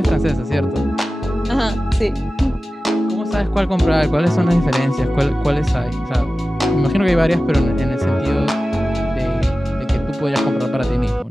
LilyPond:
<<
  \new Staff \with { instrumentName = "Analog synth pad" } { \time 4/4 \key fis \minor \tempo 4 = 64 <a gis'' e'''>2.~ <a gis'' e'''>8 <b' fis'' cis'''>8~ | <b' fis'' cis'''>1 | <a gis'' e'''>2.~ <a gis'' e'''>8 <b' fis'' cis'''>8 | }
  \new Staff \with { instrumentName = "FM electric piano" } { \time 4/4 \key fis \minor <a cis' e' gis'>2. <a cis' e' gis'>8 r8 | <b cis' e' fis'>2. <b cis' e' fis'>8 r8 | <a cis' e' gis'>2. <a cis' e' gis'>8 r8 | }
  \new Staff \with { instrumentName = "Tenor saxophone" } { \time 4/4 \key fis \minor r1 | r1 | cis'4 e'4 cis'8 cis'4 b8 | }
  \new Staff \with { instrumentName = "Analog synth bass" } { \clef bass \time 4/4 \key fis \minor fis,,16 r16 fis,16 cis,16 r16 fis,,4~ fis,,16 e,,16 r8. a,,16 r16 | a,,16 r16 a,16 e,,16 r16 a,,4~ a,,16 a,,4 fis,,16 cis,16 | fis,,16 r16 fis,16 cis,16 r16 fis,,4~ fis,,16 e,,16 r8. a,,16 r16 | }
  \new DrumStaff \with { instrumentName = "Drums" } \drummode { \time 4/4 <hh bd>16 hh8 hh16 <hc hh>16 hh16 hh16 hh16 <hh bd>16 hh16 <hh bd>16 hh16 <hc hh>16 hh16 hh16 hh16 | <hh bd>16 hh16 hh16 hh16 <hc hh>16 hh16 hh16 hh16 <hh bd>16 hh16 <hh bd>16 hh16 <hc hh>16 hh16 hh16 hh16 | <hh bd>16 hh8 hh16 <hc hh>16 hh16 hh16 hh16 <hh bd>16 hh16 <hh bd>16 hh16 <hc hh>16 hh16 hh16 hh16 | }
>>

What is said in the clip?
es francesa, ¿cierto? Ajá, sí. ¿Cómo sabes cuál comprar? ¿Cuáles son las diferencias? ¿Cuáles hay? O sea, me imagino que hay varias, pero en, el sentido de, que tú podrías comprar para ti mismo,